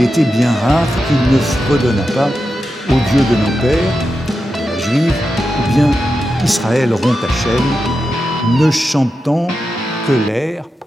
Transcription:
Already playing: lead electric guitar E5
0.15 ride
0.42 ride
0.69 picked electric bass A#1, overdriven electric guitar A#2 F3 A#3, kick, ride
0.96 picked electric bass A1, overdriven electric guitar A2 E3 A3, lead electric guitar G4 E5, kick
1.25 lead electric guitar B4 D5, kick
1.40 snare
1.52 picked electric bass E1, overdriven electric guitar E2 B2 E3, lead electric guitar B4, kick, ride
1.80 picked electric bass E1, overdriven electric guitar E2 B2, ride
2.08 snare, ride
2.35 ride
2.63 ride
2.89 picked electric bass A#1, overdriven electric guitar A#2 F3 A#3, lead electric guitar G5, kick, ride
3.06 lead electric guitar E5
3.16 picked electric bass G1, overdriven electric guitar G2 D3 G3, lead electric guitar G5, snare, ride
3.34 lead electric guitar E5
3.45 picked electric bass E1, overdriven electric guitar E2 B2, lead electric guitar G5, ride
3.60 lead electric guitar E5
3.72 picked electric bass E1, overdriven electric guitar E2 B2 E3, lead electric guitar E5, kick, ride
4.00 picked electric bass E1, overdriven electric guitar E2 B2, ride
4.28 snare, ride
4.55 lead electric guitar E5, ride
4.68 lead electric guitar D5
4.82 lead electric guitar E5, ride
4.97 lead electric guitar E5
5.08 picked electric bass A#1, overdriven electric guitar A#2 F3 A#3, lead electric guitar D5, kick, ride
5.25 lead electric guitar E5
5.36 picked electric bass G1, overdriven electric guitar G2 D3 G3, lead electric guitar G#5, snare, ride
5.64 picked electric bass E1, overdriven electric guitar E2 B2, ride
5.91 picked electric bass E1, overdriven electric guitar E2 B2 E3, kick, ride
6.20 picked electric bass E1, overdriven electric guitar E2 B2, ride
6.48 snare, ride
6.76 ride
7.03 lead electric guitar D6, ride
7.29 picked electric bass A#1, overdriven electric guitar A#2 F3 A#3, kick, ride
7.45 lead electric guitar D6
7.57 picked electric bass G1, overdriven electric guitar G2 D3 G3, lead electric guitar B5, snare, ride
7.72 lead electric guitar G5
7.85 picked electric bass E1, overdriven electric guitar E2 B2, lead electric guitar B5, ride
8.11 overdriven electric guitar E2 B2 E3, lead electric guitar B5
8.39 overdriven electric guitar E2 B2
9.49 overdriven electric guitar A#2 F3 A#3
9.76 overdriven electric guitar A2 E3 A3

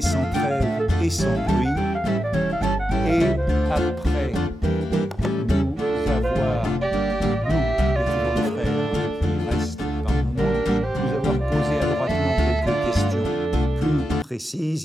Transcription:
0.03 upright bass F2, steel-string acoustic guitar D3 A3 D4 F4 A4, clarinet F5
0.12 clarinet E5
0.21 steel-string acoustic guitar D4 F4 A4, clarinet F5
0.31 upright bass G2, steel-string acoustic guitar D3 A3 D4 F4 A4, clarinet G5
0.50 clarinet F5
0.60 upright bass A2, steel-string acoustic guitar D3 A3 D4 F4 A4, clarinet E5
0.79 clarinet A4
0.88 upright bass F2, steel-string acoustic guitar D3 A3 D4 F4 A4
1.18 upright bass A1, steel-string acoustic guitar E3 G3 C#4 E4 A4, clarinet C#5
1.35 steel-string acoustic guitar C#4 E4 A4, clarinet F5
1.47 upright bass C#2, steel-string acoustic guitar E3 G3 C#4 E4 A4, clarinet A5
1.65 clarinet F#5
1.75 upright bass E2, steel-string acoustic guitar E3 G3 C#4 E4 A4, clarinet G5
1.95 clarinet F5
2.04 upright bass A1, steel-string acoustic guitar E3 G3 C#4 E4 A4, clarinet E5
2.24 clarinet D5
2.32 upright bass E1, steel-string acoustic guitar E3 G3 C#4 E4 A4, clarinet C#5
2.50 steel-string acoustic guitar C#4 E4 A4, clarinet F5
2.61 upright bass G1, steel-string acoustic guitar E3 G3 C#4 E4 A4, clarinet A5
2.79 clarinet F#5
2.89 upright bass A1, steel-string acoustic guitar E3 G3 C#4 E4 A4, clarinet G5
3.09 clarinet F5
3.18 upright bass C#2, steel-string acoustic guitar E3 G3 C#4 E4 A4, clarinet E5
3.37 clarinet C5
3.47 upright bass D2, steel-string acoustic guitar D3 A3 D4 F4 A4
3.66 steel-string acoustic guitar D4 F4 A4
3.76 upright bass E2, steel-string acoustic guitar D3 A3 D4 F4 A4
4.05 upright bass D2, steel-string acoustic guitar D3 A3 D4 F4 A4
4.33 upright bass F2, steel-string acoustic guitar D3 A3 D4 F4 A4
4.50 muted upright bass stroke
4.62 upright bass E2, steel-string acoustic guitar E3 G3 A#3 D4 E4 G4 A#4
4.81 steel-string acoustic guitar A#3 D4 G4
4.91 upright bass G2, steel-string acoustic guitar E3 G3 A#3 D4 E4 G4 A#4
5.19 upright bass A2, steel-string acoustic guitar E3 G3
5.23 steel-string acoustic guitar C#4 E4 A4
5.49 upright bass E2, steel-string acoustic guitar E3 G3 C#4 E4 A4
5.77 upright bass D2, steel-string acoustic guitar D3 A3 D4 F4 A4, violin D4, clarinet A4
5.94 steel-string acoustic guitar D4 F4 A4
6.06 upright bass A#1, steel-string acoustic guitar D3 A3 D4 F4 A4
6.22 violin F4, clarinet C5
6.35 upright bass A1, steel-string acoustic guitar D3 A3 D4 F4 A4
6.63 upright bass F1, steel-string acoustic guitar D3 A3 D4 F4 A4
6.81 violin G4, clarinet D5
6.92 upright bass G1, steel-string acoustic guitar D3 G3 A#3 D4 G4
7.10 steel-string acoustic guitar A#3 D4 G4
7.20 upright bass A1, steel-string acoustic guitar D3 G3 A#3 D4 G4
7.43 violin F4, clarinet D#5
7.49 upright bass A#1, steel-string acoustic guitar D3 G3 A#3 D4 G4, violin G4, clarinet E5
7.78 upright bass C2, steel-string acoustic guitar D3 G3 A#3 D4 G4
7.95 violin F4, clarinet D5
8.06 upright bass D2, steel-string acoustic guitar D3 A3 D4 F4 A4
8.24 steel-string acoustic guitar D4 F4 A4
8.36 upright bass G2, steel-string acoustic guitar D3 A3 D4 F4 A4
8.45 violin A#3, clarinet G#4
8.54 violin D4, clarinet A4
8.63 upright bass A2, steel-string acoustic guitar D3 A3 D4 F4 A4
8.93 upright bass G2, steel-string acoustic guitar D3 A3 D4 F4 A4
9.10 muted upright bass stroke
9.21 upright bass F2, steel-string acoustic guitar D3 A3 D4 F4 A4
9.39 steel-string acoustic guitar D4 F4 A4
9.50 upright bass E2, steel-string acoustic guitar D3 A3 D4 F4 A4
9.78 upright bass D2, steel-string acoustic guitar D3 A3 D4 F4 A4
10.08 upright bass C2, steel-string acoustic guitar D3 A3 D4 F4 A4
10.37 upright bass A#1, steel-string acoustic guitar D3 G3 A#3 D4 G4, violin D4, clarinet A#4
10.54 steel-string acoustic guitar A#3 D4 G4
10.65 upright bass A1, steel-string acoustic guitar D3 G3 A#3 D4 G4
10.83 violin G4, clarinet C5
10.95 upright bass A#1, steel-string acoustic guitar D3 G3 A#3 D4 G4
11.24 upright bass C2, steel-string acoustic guitar D3 G3 A#3 D4 G4
11.39 violin F4, clarinet D5
11.52 upright bass D2, steel-string acoustic guitar D3 A3 D4 F4 A4
11.70 steel-string acoustic guitar D4 F4 A4
11.81 upright bass E2, steel-string acoustic guitar D3 A3 D4 F4 A4
12.07 upright bass F2, steel-string acoustic guitar D3 A3 A4, violin A4, clarinet E5
12.11 steel-string acoustic guitar D4 F4
12.37 upright bass D2, steel-string acoustic guitar D3 A3 D4 F4 A4
12.64 upright bass A2, steel-string acoustic guitar D3 A3 D4 A4, violin F4, clarinet D5
12.68 steel-string acoustic guitar F4
12.83 steel-string acoustic guitar D4 F4 A4, muted upright bass stroke
12.95 upright bass G2, steel-string acoustic guitar D3 A3 D4 F4 A4
13.11 violin D4, clarinet A4
13.24 upright bass F2, steel-string acoustic guitar D3 A3 D4 F4 A4
13.53 upright bass C2, steel-string acoustic guitar D3 A3 D4 F4 A4
13.81 upright bass D2, steel-string acoustic guitar D3 A3 D4 F4 A4
13.98 steel-string acoustic guitar D4 F4 A4
14.10 upright bass E2, steel-string acoustic guitar D3 A3 D4 F4 A4

